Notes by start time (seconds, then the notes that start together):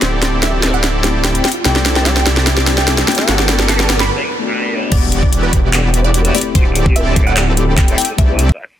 Already playing: riser
0.00 D1 A3 C4 E4 G4 A4 C5 D5 F#5, snare, closed hi-hat
0.22 snare, closed hi-hat
0.43 E5, snare, closed hi-hat
0.63 D1 C4 E4 G4 A4 D5, snare, closed hi-hat
0.74 F#5
0.84 snare, closed hi-hat
1.03 A3 C4 E4 G4, snare, closed hi-hat
1.24 G5, snare, closed hi-hat
1.35 closed hi-hat
1.45 G5, snare, closed hi-hat
1.48 closed hi-hat
1.52 closed hi-hat
1.63 C2 A3 C4 D4 E4 G4 A4 D5 G5, snare, closed hi-hat
1.67 G4
1.76 snare
1.86 snare, closed hi-hat
1.96 G5, snare
2.06 snare, closed hi-hat
2.17 G5, snare
2.26 C2 C4 E4 G4 A4 D5, snare, closed hi-hat
2.37 snare
2.47 snare, closed hi-hat
2.57 snare
2.67 snare, closed hi-hat
2.78 G5, snare
2.88 snare, closed hi-hat
2.98 snare, closed hi-hat
3.07 A3 B3 D4 F#4 G5, snare, closed hi-hat
3.12 closed hi-hat
3.15 snare, closed hi-hat
3.26 G1 A3 B3 D4 F#4 G4 A4 D5 F#5, snare, closed hi-hat
3.30 E4
3.39 snare
3.49 snare, closed hi-hat
3.59 snare
3.69 A5, snare, closed hi-hat
3.80 snare
3.90 G1 B3 F#4 G4 A4 D5, snare, closed hi-hat
4.00 B5, snare
4.39 A3 B3 D4
4.43 F#4
4.90 E1 G3 B3 D4 E4 F#4 G4 D5 F#5, kick, closed hi-hat, crash, impact
5.12 closed hi-hat
5.23 D5, kick
5.33 closed hi-hat
5.43 B4
5.53 E1 B3 G4, kick, closed hi-hat
5.73 clap, closed hi-hat
5.94 closed hi-hat
6.04 D5
6.14 closed hi-hat
6.25 closed hi-hat
6.34 A3 C4 E4 G4 D5, open hi-hat
6.38 closed hi-hat
6.41 closed hi-hat
6.53 D1 A3 C4 E4 G4 A4 C5 D5 F#5, kick, closed hi-hat
6.75 closed hi-hat
6.86 kick
6.96 E5, closed hi-hat
7.16 C4 E4 G4 A4 D5, kick, closed hi-hat
7.27 F#5
7.37 clap, closed hi-hat
7.56 A3 C4 E4 G4, closed hi-hat
7.77 G5, kick, clap, closed hi-hat
7.88 closed hi-hat
7.98 G5, closed hi-hat, open hi-hat
8.05 closed hi-hat
8.16 C2 A3 C4 D4 E4 G4 A4 D5 E5, kick, closed hi-hat
8.20 G4
8.39 closed hi-hat